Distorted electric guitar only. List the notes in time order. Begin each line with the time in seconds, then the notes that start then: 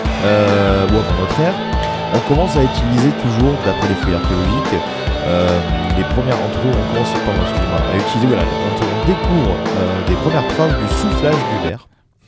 0.04 A2 E3 A3
0.47 A2 E3 A3
0.68 A2 E3 A3
0.90 A2 E3 A3
1.31 A2 E3 A3
1.52 A2 E3 A3
1.73 A2 E3 A3
2.16 A2 E3 A3
2.36 A2 E3 A3
2.57 A2 E3 A3
2.99 A2 E3 A3
3.20 A2 E3 A3
3.42 C3 G3 C4
3.82 C3 G3 C4
4.03 C3 G3 C4
4.23 C3 G3 C4
4.65 C3 G3 C4
4.85 C3 G3 C4
5.07 D3 A3 D4
5.49 D3 A3 D4
5.71 D3 A3 D4
5.91 D3 A3 D4
6.32 D3 A3 D4
6.54 D3 A3 D4
6.73 A2 E3 A3
7.16 A2 E3 A3
7.35 A2 E3 A3
7.55 A2 E3 A3
7.98 A2 E3 A3
8.19 A2 E3 A3
8.39 A2 E3 A3
8.82 A2 E3 A3
9.02 A2 E3 A3
9.23 A2 E3 A3
9.66 A2 E3 A3
9.86 A2 E3 A3
10.07 C3 G3 C4
10.48 C3 G3 C4
10.70 C3 G3 C4
10.91 C3 G3 C4
11.32 C3 G3 C4
11.53 C3 G3 C4